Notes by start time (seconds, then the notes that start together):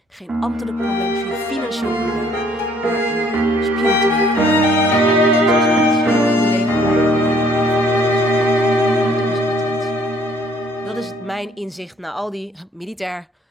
0.29 D#2 A#3
0.79 A#3 G4 A#4 G5
1.31 A#3 G4 A#4 F5
1.57 D#5
1.82 D2 F4 F5
2.07 G#4
2.33 A#3 G#4 A#4 G5
2.59 G#5
2.83 A#3 G#4 A#4 F5
3.33 D#2 A#3 G4
3.84 A#3 G4 A#4 G5
4.11 G#5
4.37 G2 A#3 D#4 A#4 A#5
4.63 G5
4.92 A#2 G4 D#5
5.33 F5
5.47 A#3 D#4 F4 A#4 G5
5.77 D#4
6.06 A#2 G#3 D4 A#4 F5
6.68 D#2 A#2 G4 D#5
6.75 D#3
6.83 G3
6.89 D#4
6.96 A#4
7.04 D#5